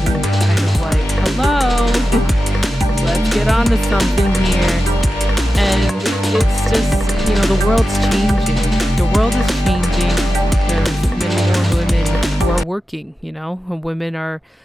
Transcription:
Already playing: G1 G3 D4 G4
0.06 G3 D4 G4, kick, open hi-hat, ride
0.15 cross-stick
0.23 G2, closed hi-hat, ride
0.32 snare
0.41 snare, closed hi-hat, ride
0.49 snare
0.58 snare, closed hi-hat, ride
0.66 snare, ride
0.75 G1, kick, snare, open hi-hat
0.83 ride
0.92 G1 A#4, kick, closed hi-hat, ride
1.01 ride
1.09 closed hi-hat, ride
1.18 cross-stick
1.26 G1, snare, closed hi-hat, ride
1.35 ride
1.43 F1 G3 D4 G4, kick, cross-stick, open hi-hat, ride
1.52 cross-stick
1.61 cross-stick, closed hi-hat, ride
1.69 snare
1.77 F1, closed hi-hat, ride
1.86 snare
1.94 snare, closed hi-hat, ride
2.04 snare
2.12 G3 D4 G4, open hi-hat, ride
2.29 G1, kick, closed hi-hat, ride
2.38 ride
2.46 closed hi-hat, ride
2.55 cross-stick, ride
2.63 F1, snare, closed hi-hat, ride
2.72 snare
2.81 G3 D4 G4, kick, open hi-hat, ride
2.89 cross-stick
2.97 closed hi-hat, ride
3.06 snare
3.15 closed hi-hat, ride
3.24 snare
3.32 snare, closed hi-hat, ride
3.41 ride
3.49 kick, open hi-hat, ride
3.66 G1, kick, closed hi-hat, ride
3.75 ride
3.83 closed hi-hat, ride
3.92 cross-stick
4.00 G1, snare, closed hi-hat, ride
4.09 ride
4.18 F1 G3 D4 G4, kick, open hi-hat, ride
4.26 cross-stick
4.35 cross-stick, closed hi-hat, ride
4.44 snare
4.52 F1, closed hi-hat, ride
4.61 snare
4.68 snare, closed hi-hat, ride
4.78 snare
4.86 G3 D4 G4, open hi-hat, ride
5.03 G1, kick, closed hi-hat, ride
5.12 ride
5.21 closed hi-hat, ride
5.29 cross-stick, ride
5.38 A#1, snare, closed hi-hat, ride
5.46 snare
5.55 kick, cross-stick, snare, open hi-hat, ride
5.59 snare, ride
5.63 cross-stick, snare, ride
5.68 snare, ride
5.72 closed hi-hat, ride
5.81 snare
5.89 G2, closed hi-hat, ride
5.99 snare
6.06 snare, closed hi-hat, ride
6.15 ride
6.23 snare, open hi-hat, ride
6.32 snare
6.40 G1 G4, kick, closed hi-hat, ride
6.49 ride
6.58 closed hi-hat, ride
6.66 cross-stick
6.74 G1, snare, closed hi-hat, ride
6.83 ride
6.92 F1 G3 D4 G4, kick, cross-stick, open hi-hat, ride
7.01 cross-stick
7.09 cross-stick, closed hi-hat, ride
7.18 snare
7.26 F1, closed hi-hat, ride
7.35 snare
7.43 snare, closed hi-hat, ride
7.52 snare
7.61 G3 D4 G4, open hi-hat, ride
7.78 G1, kick, closed hi-hat, ride
7.87 ride
7.95 closed hi-hat, ride
8.03 cross-stick, ride
8.12 F1, snare, closed hi-hat, ride
8.21 snare
8.29 G3 D4 G4, kick, open hi-hat, ride
8.38 cross-stick
8.46 closed hi-hat, ride
8.56 snare
8.63 closed hi-hat, ride
8.71 snare
8.81 snare, closed hi-hat, ride
8.90 ride
8.98 kick, open hi-hat, ride
9.14 G1, kick, closed hi-hat, ride
9.23 ride
9.32 closed hi-hat, ride
9.41 cross-stick
9.49 G1, snare, closed hi-hat, ride
9.58 ride
9.66 F1 G3 D4 G4, kick, cross-stick, open hi-hat, ride
9.75 cross-stick
9.83 cross-stick, closed hi-hat, ride
9.92 snare
10.01 F1, closed hi-hat, ride
10.09 snare
10.18 snare, closed hi-hat, ride
10.27 snare
10.34 G3 D4 G4, open hi-hat, ride
10.52 G1, kick, closed hi-hat, ride
10.61 ride
10.69 closed hi-hat, ride
10.78 cross-stick, ride
10.86 G1, snare, closed hi-hat, ride
10.95 snare
11.03 kick, open hi-hat, ride
11.12 cross-stick
11.21 G2, closed hi-hat, ride
11.29 snare
11.37 snare, closed hi-hat, ride
11.46 snare
11.55 snare, closed hi-hat, ride
11.63 snare, ride
11.72 G1, kick, snare, open hi-hat
11.81 ride
11.89 G1 A#4, kick, closed hi-hat, ride
11.98 ride
12.05 closed hi-hat, ride
12.15 cross-stick
12.23 G1, snare, closed hi-hat, ride
12.32 ride
12.41 F1 G3 D4 G4, kick, cross-stick, open hi-hat, ride
12.49 cross-stick
12.58 cross-stick, closed hi-hat, ride

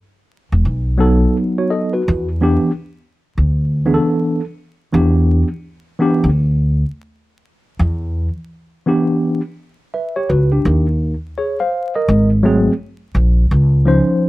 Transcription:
0.52 E1
0.65 B1
0.98 F#3 B3 D#4 A4
1.58 F#4 C#5
1.70 A4 D#5
1.93 F#4 B4
2.08 E2
2.41 E3 B3 D4 G4
3.38 D2
3.85 E3 B3 D4 G#4
3.94 A4
4.92 E2 E3 B3 D4 G4
5.99 E3 B3 D4 G4
6.24 D2
7.79 E2
8.86 E3 B3 D4 G4
9.94 B4 E5
10.16 G4 C#5
10.29 C#2 F#4 B4
10.52 D4 G4
10.65 D#2
11.38 G#4 C#5
11.60 C5 F5
11.96 A#4 D#5
12.08 G#1
12.43 F#3 A3 C4 G#4
13.15 A#1
13.51 C#2
13.85 F3 C#4 D#4 C5

